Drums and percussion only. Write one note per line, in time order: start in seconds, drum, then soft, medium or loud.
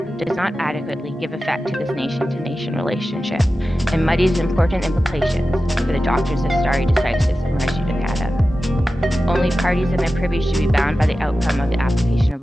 0.30 low woodblock medium
1.65 low woodblock soft
1.89 low woodblock soft
2.21 low woodblock medium
3.40 kick loud
3.40 shaker medium
3.79 shaker medium
3.87 finger snap loud
3.87 shaker medium
4.27 shaker soft
4.35 shaker medium
4.59 kick loud
4.82 shaker medium
4.98 kick medium
5.06 finger snap loud
5.06 shaker soft
5.22 low woodblock soft
5.30 shaker medium
5.54 low woodblock medium
5.69 shaker medium
5.77 finger snap loud
5.77 shaker medium
6.17 low woodblock medium
6.17 shaker soft
6.25 shaker medium
6.73 shaker medium
6.89 kick loud
6.96 finger snap loud
6.96 low woodblock medium
6.96 shaker soft
7.20 kick loud
7.20 shaker medium
7.60 shaker medium
7.68 finger snap loud
7.68 shaker medium
8.07 shaker soft
8.15 shaker medium
8.39 kick loud
8.63 shaker medium
8.79 kick medium
8.87 finger snap loud
8.87 shaker soft
9.03 low woodblock soft
9.11 shaker medium
9.35 low woodblock medium
9.50 shaker medium
9.59 finger snap loud
9.59 shaker medium
9.98 low woodblock medium
9.98 shaker soft
10.06 shaker medium
10.54 shaker medium
10.70 kick loud
10.78 finger snap loud
10.78 low woodblock medium
10.78 shaker soft
11.02 kick loud
11.02 shaker medium
11.41 shaker medium
11.49 finger snap loud
11.49 shaker medium
11.89 shaker soft
11.97 shaker medium
12.21 kick loud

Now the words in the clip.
does not adequately give effect to this nation-to-nation relationship and muddies important implications for the doctrines of stare decisis and res judicata. Only parties in their privy should be bound by the outcome of the application of